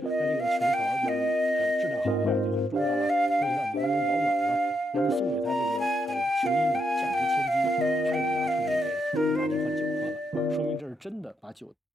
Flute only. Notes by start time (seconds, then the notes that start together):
0.08 D#5
0.40 F5
0.60 F5
0.74 G5
1.09 D#5
2.76 D5
3.10 F5
3.29 F5
3.42 G5
3.76 F5
5.46 A#5
5.80 G#5
6.08 G#5
6.13 G5
6.46 F5
6.75 G5
6.80 G#5
7.14 G5
7.48 F5
7.81 D#5
8.14 G5
8.48 F5
8.68 D#5
8.82 D5
9.16 A#4
9.36 C5
9.50 D5